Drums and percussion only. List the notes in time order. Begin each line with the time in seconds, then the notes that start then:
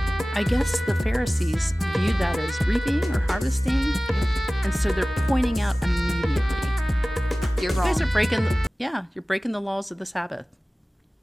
0.07 low bongo, shaker
0.20 cross-stick, low bongo, shaker
0.34 shaker
0.46 kick, low conga, shaker
0.61 cross-stick, shaker
0.73 cross-stick, shaker
0.88 low bongo, shaker
1.00 kick, high bongo, shaker
1.14 cross-stick, shaker
1.27 open hi-hat, high bongo, shaker
1.41 shaker
1.53 kick, low conga, shaker
1.68 shaker
1.81 low conga, shaker
1.95 cross-stick
2.07 kick, high bongo, shaker
2.21 low bongo, shaker
2.34 cross-stick, low bongo, shaker
2.48 shaker
2.60 kick, low conga, shaker
2.75 cross-stick, shaker
2.88 cross-stick, shaker
3.02 cross-stick, snare, low bongo, shaker
3.14 kick, high bongo, shaker
3.28 snare, shaker
3.41 open hi-hat, high bongo, shaker
3.55 shaker
3.68 kick, low conga, shaker
3.82 shaker
3.95 low conga, shaker
4.09 cross-stick
4.22 kick, high bongo, shaker
4.35 low bongo, shaker
4.48 cross-stick, low bongo, shaker
4.63 shaker
4.75 kick, low conga, shaker
4.89 cross-stick, shaker
5.02 cross-stick, shaker
5.16 low bongo, shaker
5.28 kick, high bongo, shaker
5.43 cross-stick, shaker
5.56 open hi-hat, high bongo, shaker
5.70 shaker
5.82 kick, low conga, shaker
5.97 shaker
6.09 low conga, shaker
6.23 cross-stick
6.36 kick, high bongo, shaker
6.50 low bongo, shaker
6.62 low bongo, shaker
6.77 shaker
6.89 kick, low conga, shaker
7.04 cross-stick, shaker
7.16 cross-stick, shaker
7.31 cross-stick, snare, low bongo, shaker
7.43 kick, clap, high bongo, shaker
7.57 cross-stick, snare, shaker
7.69 snare, open hi-hat, shaker
7.84 high bongo, shaker
7.96 kick, low conga, shaker
8.11 shaker
8.24 low conga, shaker
8.38 cross-stick
8.50 kick, high bongo, shaker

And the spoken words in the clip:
i guess the pharisees viewed that as reaping or harvesting Yep. And so they're pointing out immediately. You're you wrong. guys are breaking the, yeah you're breaking the laws of the sabbath.